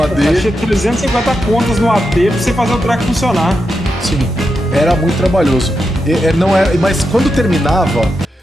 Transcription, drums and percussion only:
0.03 kick, open hi-hat
0.22 snare
0.29 kick
0.38 kick, snare
0.56 snare
0.73 kick, snare
0.91 snare
1.07 kick, crash
1.26 snare
1.34 kick
1.42 kick, open hi-hat
1.60 snare
1.69 kick
1.77 kick, open hi-hat
1.96 snare
2.12 kick, open hi-hat
2.31 snare
2.47 kick, open hi-hat
2.66 snare
2.74 kick
2.82 kick, open hi-hat
3.00 snare
3.08 kick
3.16 kick, open hi-hat
3.35 snare
3.51 kick, open hi-hat
3.70 snare
3.86 kick, open hi-hat
4.05 snare
4.12 kick
4.21 kick, open hi-hat
4.39 snare
4.47 kick
4.56 kick, open hi-hat
4.74 snare
4.91 kick, open hi-hat
5.09 snare
5.26 kick, open hi-hat
5.45 snare
5.52 kick
5.61 kick, open hi-hat
5.80 snare
5.87 kick
5.96 kick, open hi-hat
6.15 snare
6.31 kick, snare
6.49 snare
6.65 kick, crash
6.85 snare
6.91 kick
7.00 kick, open hi-hat
7.19 snare
7.26 kick
7.34 kick, open hi-hat
7.53 snare
7.69 kick, open hi-hat
7.87 snare
8.03 kick, open hi-hat
8.21 snare

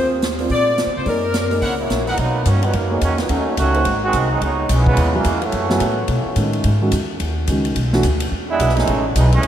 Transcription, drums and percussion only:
0.22 snare, closed hi-hat
0.39 open hi-hat
0.50 kick, open hi-hat
0.78 snare, closed hi-hat
1.06 kick, open hi-hat
1.34 snare, closed hi-hat
1.51 open hi-hat
1.62 kick, open hi-hat
1.90 snare, closed hi-hat
2.07 open hi-hat
2.17 kick, ride
2.46 kick, hi-hat pedal, ride
2.62 ride
2.73 kick, ride
3.01 kick, hi-hat pedal, ride
3.18 snare, ride
3.29 kick, ride
3.57 kick, hi-hat pedal, ride
3.74 ride
3.85 kick, ride
4.13 kick, hi-hat pedal, ride
4.41 kick, ride
4.69 kick, hi-hat pedal, ride
4.86 kick
4.97 kick, ride
5.24 kick, hi-hat pedal, ride
5.42 ride
5.52 kick, ride
5.70 snare
5.80 kick, hi-hat pedal, ride
6.08 kick, ride
6.36 kick, hi-hat pedal, ride
6.53 ride
6.64 kick, ride
6.92 kick, hi-hat pedal, ride
7.20 kick, ride
7.47 kick, hi-hat pedal, ride
7.65 ride
7.76 kick, ride
7.93 snare
8.03 kick, hi-hat pedal, ride
8.20 ride
8.32 kick
8.60 kick, hi-hat pedal, ride
8.69 snare
8.77 snare, ride
8.87 kick, ride
9.16 kick, hi-hat pedal, ride
9.32 ride
9.43 kick, ride

